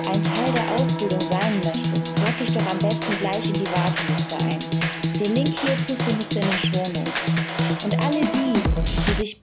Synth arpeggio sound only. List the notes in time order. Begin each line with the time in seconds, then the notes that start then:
0.14 E3
0.25 E3
0.46 E3
0.56 E3
0.78 E3
0.89 E3
1.10 E3
1.20 E3
1.32 F3
1.42 F3
1.63 E3
1.74 B3
1.84 E3
1.95 E3
2.17 E3
2.27 E3
2.48 E3
2.59 E3
2.80 E3
2.91 E3
3.12 E3
3.23 E3
3.44 E3
3.54 E3
3.76 E3
3.87 E3
4.08 E3
4.18 E3
4.40 E3
4.51 E3
4.72 E3
4.82 E3
5.03 E3
5.15 E3
5.36 E3
5.46 E3
5.67 E3
5.78 E3
6.00 E3
6.10 E3
6.31 E3
6.42 E3
6.63 E3
6.74 E3
6.95 E3
7.06 E3
7.27 E3
7.37 E3
7.59 E3
7.70 E3
7.91 E3
8.01 E3
8.65 E3
8.76 E3
8.97 E3
9.08 E3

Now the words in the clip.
ein Teil der Ausbildung sein möchtest, trag dich doch am besten gleich in die Warteliste ein. Den Link hierzu findest du in den Shownotes. Und alle die, die sich